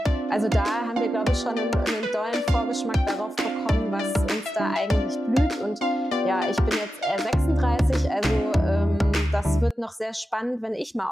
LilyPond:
<<
  \new Staff \with { instrumentName = "Synth pluck" } { \time 4/4 \key d \dorian \tempo 4 = 99 d''16 r8 f''16 r8 f''16 r16 d''16 r16 d''16 r8 b'16 r16 d''16 | f''16 r8 g''16 r8 f''16 r16 d''16 r16 d''16 r8 e''16 r16 e''16 | d''16 r8 f''16 r8 f''16 r16 d''16 r16 d''16 r8. f''16 r16 | r1 | }
  \new Staff \with { instrumentName = "Synth stab" } { \time 4/4 \key d \dorian <c' d' f'>4. <c' d' f'>8 <b f' g'>8. <b f' g'>16 r4 | <c' d' f'>4. <c' d' f'>8 <g d' e'>8. <g d' e'>16 r8 <g d' e'>16 r16 | <c' d' f'>4. <c' d' f'>8 <b f' g'>8. <b f' g'>16 r4 | <c' d' f'>4. <c' d' f'>8 <g d' e'>8. <g d' e'>16 r8 <g d' e'>16 r16 | }
  \new Staff \with { instrumentName = "FM bass" } { \clef bass \time 4/4 \key d \dorian r1 | r1 | r1 | d,8. d,8 r16 c,16 r16 e,8. d,8. d,8 | }
  \new DrumStaff \with { instrumentName = "Drums" } \drummode { \time 4/4 bd8. bd16 sn4 bd8. <bd ss>16 <hc sn>8. sn16 | bd8. bd16 sn8 <hc sn>8 bd8. <bd ss>16 <hc sn>4 | bd8. bd16 sn4 r8. <bd ss>16 <hc sn>8. sn16 | bd8. bd16 sn8 <hc sn>8 bd8. <bd ss>16 <hc sn>4 | }
>>